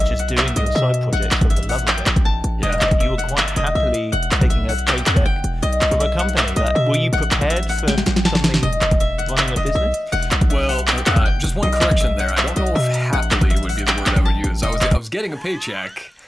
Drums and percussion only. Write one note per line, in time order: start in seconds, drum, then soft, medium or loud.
0.00 closed hi-hat medium
0.19 closed hi-hat medium
0.29 closed hi-hat medium
0.38 clap loud
0.38 closed hi-hat medium
0.48 closed hi-hat medium
0.56 closed hi-hat medium
0.66 closed hi-hat medium
0.94 closed hi-hat medium
1.13 closed hi-hat medium
1.22 closed hi-hat medium
1.31 clap loud
1.31 closed hi-hat medium
1.41 kick loud
1.41 closed hi-hat medium
1.50 closed hi-hat medium
1.56 closed hi-hat medium
1.63 closed hi-hat soft
1.69 open hi-hat medium
1.79 closed hi-hat medium
1.88 clap loud
1.88 closed hi-hat medium
1.98 closed hi-hat medium
2.06 clap loud
2.06 closed hi-hat medium
2.16 kick medium
2.16 closed hi-hat medium
2.44 closed hi-hat medium
2.63 closed hi-hat medium
2.73 closed hi-hat medium
2.81 clap loud
2.81 closed hi-hat medium
2.91 kick medium
2.91 closed hi-hat medium
3.00 closed hi-hat medium
3.19 closed hi-hat medium
3.29 closed hi-hat medium
3.38 clap loud
3.38 closed hi-hat medium
3.48 closed hi-hat medium
3.56 closed hi-hat medium
3.67 closed hi-hat medium
3.94 closed hi-hat medium
4.13 closed hi-hat medium
4.23 closed hi-hat medium
4.31 clap loud
4.31 closed hi-hat medium
4.41 kick medium
4.41 closed hi-hat medium
4.50 closed hi-hat medium
4.69 open hi-hat medium
4.79 closed hi-hat medium
4.88 clap loud
4.88 closed hi-hat medium
4.98 closed hi-hat medium
5.06 clap loud
5.06 closed hi-hat medium
5.16 kick medium
5.16 closed hi-hat medium
5.44 closed hi-hat medium
5.63 closed hi-hat medium
5.73 closed hi-hat medium
5.81 clap loud
5.81 closed hi-hat medium
5.91 closed hi-hat medium
6.00 closed hi-hat medium
6.19 closed hi-hat medium
6.29 closed hi-hat medium
6.38 clap loud
6.38 closed hi-hat medium
6.48 closed hi-hat medium
6.56 closed hi-hat medium
6.66 closed hi-hat medium
6.94 closed hi-hat medium
7.13 closed hi-hat medium
7.22 closed hi-hat medium
7.31 clap loud
7.31 closed hi-hat medium
7.41 closed hi-hat medium
7.50 closed hi-hat medium
7.56 closed hi-hat medium
7.63 closed hi-hat soft
7.69 open hi-hat medium
7.79 closed hi-hat medium
7.88 snare medium
7.88 closed hi-hat medium
7.98 snare medium
7.98 closed hi-hat medium
8.06 snare medium
8.06 closed hi-hat medium
8.16 snare medium
8.16 closed hi-hat medium
8.25 snare loud
8.35 snare medium
8.44 snare loud
8.44 closed hi-hat medium
8.54 snare loud
8.63 closed hi-hat medium
8.73 closed hi-hat medium
8.81 clap loud
8.81 closed hi-hat medium
8.91 kick medium
8.91 closed hi-hat medium
9.00 closed hi-hat medium
9.19 closed hi-hat medium
9.29 closed hi-hat medium
9.38 clap loud
9.38 closed hi-hat medium
9.48 closed hi-hat medium
9.56 closed hi-hat medium
9.66 closed hi-hat medium
9.94 closed hi-hat medium
10.13 closed hi-hat medium
10.23 closed hi-hat medium
10.31 clap loud
10.31 closed hi-hat medium
10.41 kick medium
10.41 closed hi-hat medium
10.50 closed hi-hat medium
10.69 open hi-hat medium
10.79 closed hi-hat medium
10.88 clap loud
10.88 closed hi-hat medium
10.98 closed hi-hat medium
11.06 clap loud
11.06 closed hi-hat medium
11.16 kick medium
11.16 closed hi-hat medium
11.44 closed hi-hat medium
11.63 closed hi-hat medium
11.73 closed hi-hat medium
11.81 clap loud
11.81 closed hi-hat medium
11.91 kick medium
11.91 closed hi-hat medium
12.00 closed hi-hat medium
12.19 closed hi-hat medium
12.29 closed hi-hat medium
12.38 clap loud
12.38 closed hi-hat medium
12.48 closed hi-hat medium
12.56 closed hi-hat medium
12.66 closed hi-hat medium
12.94 closed hi-hat medium
13.13 closed hi-hat medium
13.22 closed hi-hat medium
13.31 clap loud
13.31 closed hi-hat medium
13.41 kick loud
13.41 closed hi-hat medium
13.50 closed hi-hat medium
13.56 closed hi-hat medium
13.63 closed hi-hat soft
13.69 open hi-hat medium
13.79 closed hi-hat medium
13.88 clap loud
13.88 closed hi-hat medium
13.98 closed hi-hat medium
14.06 clap loud
14.06 closed hi-hat medium
14.16 kick medium
14.16 closed hi-hat medium
14.44 closed hi-hat medium
14.63 closed hi-hat medium
14.72 closed hi-hat medium
14.81 clap loud
14.81 closed hi-hat medium
14.91 kick loud
14.91 closed hi-hat medium